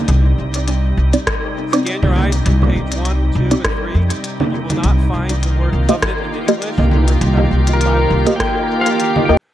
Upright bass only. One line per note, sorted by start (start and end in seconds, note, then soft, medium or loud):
0.08 0.35 C2 loud
0.38 0.95 C2 medium
0.97 1.12 C2 medium
2.02 2.43 C2 medium
2.46 2.72 C2 loud
2.76 3.33 C2 medium
3.35 3.49 C2 medium
3.95 4.09 F2 medium
4.84 5.10 C2 medium
5.13 5.70 C2 medium
5.73 5.87 C2 medium
6.78 7.19 C2 medium
7.21 7.48 C2 loud
7.51 8.08 C2 medium
8.10 8.25 C2 medium
9.29 9.37 D#2 medium